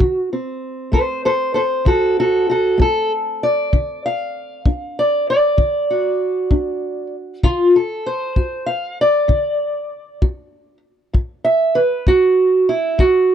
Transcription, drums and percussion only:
0.00 kick
0.93 kick
1.86 kick
2.80 kick
3.73 kick
4.66 kick
5.58 kick
6.51 kick
7.43 kick
8.36 kick
9.29 kick
10.22 kick
11.14 kick
12.07 kick
12.99 kick

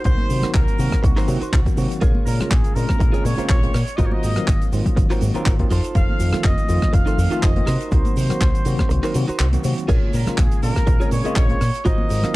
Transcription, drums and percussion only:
0.04 kick, closed hi-hat, cabasa, shaker
0.18 high conga
0.29 open hi-hat, cabasa, shaker
0.42 cross-stick, closed hi-hat, low conga, cabasa, shaker
0.54 kick, clap, closed hi-hat, high conga, cabasa, shaker
0.68 closed hi-hat, shaker
0.78 open hi-hat, cabasa, shaker
0.91 kick, cross-stick, closed hi-hat, high conga, low conga, cabasa, shaker
1.04 kick, closed hi-hat, cabasa, shaker
1.17 clap, open hi-hat, shaker
1.28 open hi-hat, high conga, cabasa, shaker
1.41 closed hi-hat, cabasa, shaker
1.53 kick, clap, closed hi-hat, shaker
1.65 kick, closed hi-hat, high conga, shaker
1.77 open hi-hat, cabasa, shaker
1.91 closed hi-hat, cabasa, shaker
2.01 kick, closed hi-hat, cabasa, shaker
2.15 high conga
2.26 open hi-hat, cabasa, shaker
2.40 cross-stick, closed hi-hat, low conga, cabasa, shaker
2.51 kick, clap, closed hi-hat, high conga, cabasa, shaker
2.64 closed hi-hat, shaker
2.76 open hi-hat, cabasa, shaker
2.89 kick, cross-stick, closed hi-hat, high conga, low conga, cabasa, shaker
3.00 kick, closed hi-hat, cabasa, shaker
3.14 closed hi-hat, shaker
3.25 open hi-hat, high conga, cabasa, shaker
3.38 closed hi-hat, cabasa, shaker
3.49 kick, clap, closed hi-hat, shaker
3.63 closed hi-hat, high conga
3.74 cross-stick, open hi-hat, cabasa, shaker
3.87 closed hi-hat, cabasa, shaker
3.99 kick, closed hi-hat, cabasa, shaker
4.12 high conga
4.23 open hi-hat, cabasa, shaker
4.36 cross-stick, closed hi-hat, low conga, cabasa, shaker
4.48 kick, clap, closed hi-hat, high conga, cabasa, shaker
4.62 closed hi-hat, shaker
4.72 open hi-hat, cabasa, shaker
4.86 kick, closed hi-hat, high conga, low conga, cabasa, shaker
4.97 kick, closed hi-hat, cabasa, shaker
5.10 clap, open hi-hat, shaker
5.21 open hi-hat, high conga, cabasa, shaker
5.35 closed hi-hat, cabasa, shaker
5.46 kick, clap, closed hi-hat, shaker
5.59 kick, closed hi-hat, high conga
5.70 open hi-hat, cabasa, shaker
5.84 closed hi-hat, cabasa, shaker
5.95 kick, closed hi-hat, cabasa, shaker
6.09 high conga
6.20 open hi-hat, cabasa, shaker
6.33 cross-stick, closed hi-hat, low conga, cabasa, shaker
6.44 kick, clap, closed hi-hat, high conga, cabasa, shaker
6.58 closed hi-hat, shaker
6.69 open hi-hat, cabasa, shaker
6.82 kick, cross-stick, closed hi-hat, high conga, low conga, cabasa, shaker
6.93 kick, closed hi-hat, cabasa, shaker
7.07 closed hi-hat, shaker
7.18 open hi-hat, high conga, cabasa, shaker
7.31 closed hi-hat, cabasa, shaker
7.43 kick, clap, closed hi-hat, shaker
7.56 closed hi-hat, high conga
7.67 cross-stick, open hi-hat, cabasa, shaker
7.81 closed hi-hat, cabasa, shaker
7.92 kick, closed hi-hat, cabasa, shaker
8.05 closed hi-hat, high conga, shaker
8.16 open hi-hat, cabasa, shaker
8.29 cross-stick, closed hi-hat, low conga, cabasa, shaker
8.41 kick, clap, closed hi-hat, high conga, cabasa, shaker
8.55 closed hi-hat, shaker
8.65 open hi-hat, cabasa, shaker
8.79 kick, cross-stick, closed hi-hat, high conga, low conga, cabasa, shaker
8.90 closed hi-hat, cabasa, shaker
9.04 clap, open hi-hat, shaker
9.14 open hi-hat, high conga, cabasa, shaker
9.27 closed hi-hat, cabasa, shaker
9.39 clap, closed hi-hat, cabasa, shaker
9.53 closed hi-hat, high conga, shaker
9.64 open hi-hat, cabasa, shaker
9.78 closed hi-hat, cabasa, shaker
9.89 kick, closed hi-hat, crash, cabasa, shaker
10.02 high conga
10.13 open hi-hat, cabasa, shaker
10.26 cross-stick, closed hi-hat, low conga, cabasa, shaker
10.38 kick, clap, closed hi-hat, high conga, cabasa, shaker
10.51 closed hi-hat, shaker
10.62 open hi-hat, cabasa, shaker
10.75 kick, cross-stick, closed hi-hat, high conga, low conga, cabasa, shaker
10.86 kick, closed hi-hat, cabasa, shaker
11.01 closed hi-hat, shaker
11.11 open hi-hat, high conga, cabasa, shaker
11.25 closed hi-hat, cabasa, shaker
11.36 kick, clap, closed hi-hat, shaker
11.49 closed hi-hat, high conga
11.61 cross-stick, open hi-hat, cabasa, shaker
11.74 closed hi-hat, cabasa, shaker
11.85 kick, closed hi-hat, cabasa, shaker
11.98 high conga
12.09 open hi-hat, cabasa, shaker
12.23 cross-stick, closed hi-hat, low conga, cabasa, shaker

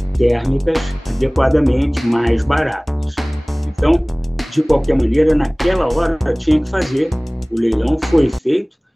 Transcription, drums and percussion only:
0.15 kick, closed hi-hat
0.30 closed hi-hat
0.45 closed hi-hat
0.60 closed hi-hat
0.75 snare, clap, closed hi-hat
0.91 closed hi-hat
1.05 open hi-hat
1.21 closed hi-hat
1.36 kick, closed hi-hat
1.51 closed hi-hat
1.66 kick, closed hi-hat
1.82 closed hi-hat
1.97 snare, closed hi-hat
2.12 closed hi-hat
2.27 kick, closed hi-hat
2.42 closed hi-hat
2.57 closed hi-hat
2.72 closed hi-hat
2.87 closed hi-hat
3.03 closed hi-hat
3.18 snare, clap, closed hi-hat
3.33 closed hi-hat
3.48 open hi-hat
3.63 closed hi-hat
3.78 kick, closed hi-hat
3.93 closed hi-hat
4.09 closed hi-hat
4.24 closed hi-hat
4.39 snare, closed hi-hat
4.54 closed hi-hat
4.70 closed hi-hat
4.84 closed hi-hat
5.00 kick, closed hi-hat
5.15 closed hi-hat
5.30 closed hi-hat
5.45 closed hi-hat
5.60 snare, clap, closed hi-hat
5.75 closed hi-hat
5.90 open hi-hat
6.05 closed hi-hat
6.21 kick, closed hi-hat
6.36 closed hi-hat
6.51 kick, closed hi-hat
6.67 closed hi-hat
6.81 snare, closed hi-hat
6.97 closed hi-hat
7.12 kick, closed hi-hat
7.27 closed hi-hat
7.42 closed hi-hat
7.57 closed hi-hat
7.72 closed hi-hat
7.88 closed hi-hat
8.03 snare, clap, closed hi-hat
8.18 closed hi-hat
8.33 open hi-hat

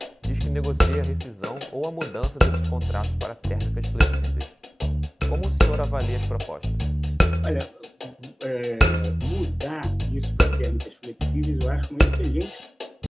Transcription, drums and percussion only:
0.01 closed hi-hat
0.24 closed hi-hat
0.41 closed hi-hat
0.64 closed hi-hat
0.80 kick, cross-stick, closed hi-hat
1.04 closed hi-hat
1.21 closed hi-hat
1.44 cross-stick, closed hi-hat
1.61 closed hi-hat
1.83 closed hi-hat
2.01 cross-stick, closed hi-hat
2.23 kick, closed hi-hat
2.41 kick, cross-stick, closed hi-hat
2.64 closed hi-hat
2.81 open hi-hat
3.04 closed hi-hat
3.21 closed hi-hat
3.44 closed hi-hat
3.60 closed hi-hat
3.84 closed hi-hat
4.00 kick, cross-stick, closed hi-hat
4.24 closed hi-hat
4.40 closed hi-hat
4.63 closed hi-hat
4.80 closed hi-hat
5.03 closed hi-hat
5.21 cross-stick, closed hi-hat
5.43 closed hi-hat
5.60 kick, cross-stick, closed hi-hat
5.83 closed hi-hat
6.00 open hi-hat
6.23 closed hi-hat
6.40 closed hi-hat
6.63 closed hi-hat
6.80 closed hi-hat
7.03 closed hi-hat
7.20 kick, cross-stick, closed hi-hat
7.44 closed hi-hat
7.60 closed hi-hat
7.83 closed hi-hat
8.01 closed hi-hat
8.23 closed hi-hat
8.41 closed hi-hat
8.63 closed hi-hat
8.81 kick, cross-stick, closed hi-hat
9.04 closed hi-hat
9.21 open hi-hat
9.43 closed hi-hat
9.60 closed hi-hat
9.83 closed hi-hat
10.00 closed hi-hat
10.23 closed hi-hat
10.40 kick, cross-stick, closed hi-hat
10.64 closed hi-hat
10.80 closed hi-hat
11.03 closed hi-hat
11.21 closed hi-hat
11.43 closed hi-hat
11.61 closed hi-hat
11.83 closed hi-hat
12.00 kick, cross-stick, closed hi-hat
12.24 closed hi-hat
12.41 open hi-hat
12.63 closed hi-hat
12.80 closed hi-hat

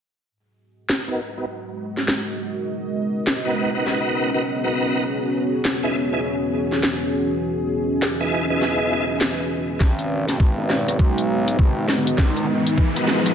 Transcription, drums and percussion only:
0.89 snare
1.97 snare
2.08 snare
3.27 snare
3.87 snare
5.65 snare
6.72 snare
6.83 snare
8.02 snare
8.62 snare
9.21 snare
9.80 kick, snare
9.99 closed hi-hat
10.29 snare, closed hi-hat
10.40 kick
10.70 cross-stick, snare
10.88 cross-stick, closed hi-hat
10.99 kick
11.18 closed hi-hat
11.48 closed hi-hat
11.59 kick
11.89 cross-stick, snare
12.07 closed hi-hat
12.18 kick, snare
12.37 closed hi-hat
12.67 closed hi-hat
12.78 kick
12.96 closed hi-hat
13.08 cross-stick, snare
13.26 cross-stick, closed hi-hat

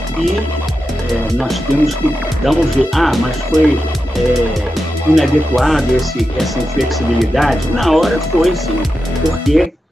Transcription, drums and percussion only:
0.07 closed hi-hat
0.28 closed hi-hat
0.38 cross-stick
0.68 kick, closed hi-hat
0.89 closed hi-hat
0.99 cross-stick, closed hi-hat
1.09 closed hi-hat
1.30 kick, open hi-hat
1.40 cross-stick
1.50 snare, closed hi-hat
1.71 closed hi-hat
1.91 closed hi-hat
2.32 kick, closed hi-hat
2.52 closed hi-hat
2.62 cross-stick, closed hi-hat
2.73 closed hi-hat
2.93 kick, open hi-hat
3.13 snare, closed hi-hat
3.34 closed hi-hat
3.54 closed hi-hat
3.64 cross-stick
3.95 kick, closed hi-hat
4.15 snare, closed hi-hat
4.26 cross-stick, closed hi-hat
4.36 closed hi-hat
4.46 cross-stick
4.56 kick, open hi-hat
4.67 cross-stick
4.77 snare, closed hi-hat
4.97 closed hi-hat
5.17 closed hi-hat
5.28 closed hi-hat
5.58 kick, closed hi-hat, crash
5.79 closed hi-hat
5.89 cross-stick, closed hi-hat
5.99 closed hi-hat
6.19 kick, open hi-hat
6.40 snare, closed hi-hat
6.60 closed hi-hat
6.81 closed hi-hat
6.91 cross-stick
7.22 kick, closed hi-hat
7.42 closed hi-hat
7.52 cross-stick, closed hi-hat
7.62 closed hi-hat
7.83 kick, open hi-hat
7.93 cross-stick
8.03 snare, closed hi-hat
8.24 closed hi-hat
8.44 closed hi-hat
8.85 kick, closed hi-hat
9.05 closed hi-hat
9.16 cross-stick, closed hi-hat
9.26 closed hi-hat
9.46 kick, open hi-hat

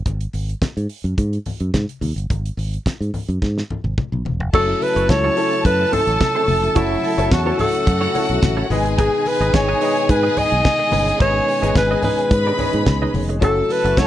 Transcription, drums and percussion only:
0.06 kick, closed hi-hat, muted conga
0.21 closed hi-hat
0.33 open hi-hat, muted conga
0.49 closed hi-hat
0.62 kick, snare, closed hi-hat, high conga
0.77 closed hi-hat
0.89 open hi-hat
1.05 closed hi-hat
1.18 kick, closed hi-hat, muted conga
1.33 closed hi-hat
1.46 open hi-hat, muted conga, low conga
1.60 closed hi-hat
1.74 kick, snare, closed hi-hat, high conga
1.89 closed hi-hat
2.02 open hi-hat, high conga
2.18 closed hi-hat
2.30 kick, closed hi-hat, muted conga
2.45 closed hi-hat
2.58 open hi-hat, muted conga
2.74 closed hi-hat
2.86 kick, snare, closed hi-hat, high conga
3.02 closed hi-hat
3.14 open hi-hat, low conga
3.30 closed hi-hat
3.42 kick, snare, muted conga
3.58 snare
3.70 muted conga, low conga
3.85 high tom
3.98 kick, mid tom, high conga
4.13 high conga
4.26 floor tom, high conga
4.40 floor tom
4.54 kick, crash, muted conga
4.82 open hi-hat, muted conga
4.97 closed hi-hat
5.09 kick, snare, closed hi-hat, high conga
5.37 open hi-hat
5.53 closed hi-hat
5.65 kick, closed hi-hat, muted conga
5.93 open hi-hat, muted conga, low conga
6.08 closed hi-hat
6.21 kick, snare, closed hi-hat, high conga
6.48 open hi-hat, high conga
6.64 closed hi-hat
6.76 kick, closed hi-hat, muted conga
7.03 open hi-hat, muted conga
7.19 closed hi-hat
7.31 kick, snare, closed hi-hat, high conga
7.59 open hi-hat, low conga
7.74 closed hi-hat
7.87 kick, closed hi-hat, muted conga
8.15 open hi-hat, muted conga
8.29 closed hi-hat
8.42 kick, snare, closed hi-hat, high conga
8.71 open hi-hat, high conga
8.86 closed hi-hat
8.98 kick, closed hi-hat, muted conga
9.26 open hi-hat, muted conga
9.42 closed hi-hat
9.54 kick, snare, closed hi-hat, high conga
9.81 open hi-hat
9.97 closed hi-hat
10.09 kick, closed hi-hat, muted conga
10.37 open hi-hat, muted conga, low conga
10.52 closed hi-hat
10.65 kick, snare, closed hi-hat, high conga
10.92 open hi-hat, high conga
11.08 closed hi-hat
11.20 kick, closed hi-hat, muted conga
11.48 open hi-hat
11.63 closed hi-hat
11.75 kick, snare, closed hi-hat, high conga
12.03 open hi-hat, low conga
12.19 closed hi-hat
12.31 kick, closed hi-hat, muted conga
12.59 open hi-hat, muted conga, low conga
12.73 closed hi-hat
12.86 kick, snare, closed hi-hat, high conga
13.15 open hi-hat, high conga
13.30 closed hi-hat
13.42 kick, closed hi-hat, muted conga
13.69 open hi-hat, muted conga
13.85 closed hi-hat
13.97 kick, snare, closed hi-hat, high conga

